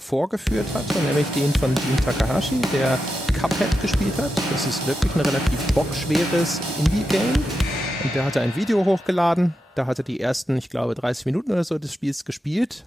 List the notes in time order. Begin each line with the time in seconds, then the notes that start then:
0.46 kick, open hi-hat
0.69 open hi-hat
0.90 snare, open hi-hat
1.11 open hi-hat
1.33 open hi-hat
1.55 kick, open hi-hat
1.76 snare, open hi-hat
1.98 kick, open hi-hat
2.09 snare
2.20 kick, open hi-hat
2.42 open hi-hat
2.63 snare, open hi-hat
2.85 open hi-hat
3.07 open hi-hat
3.29 kick, open hi-hat
3.51 snare, open hi-hat
3.72 kick, open hi-hat
3.93 kick, open hi-hat
4.15 open hi-hat
4.37 snare, open hi-hat
4.59 open hi-hat
4.81 open hi-hat
5.02 kick, open hi-hat
5.24 snare, open hi-hat
5.47 kick, open hi-hat
5.58 snare
5.69 kick, open hi-hat
5.92 open hi-hat
6.15 snare, open hi-hat
6.38 open hi-hat
6.62 open hi-hat
6.86 kick, open hi-hat
7.10 snare, open hi-hat
7.35 kick, open hi-hat
7.48 snare
7.60 kick, crash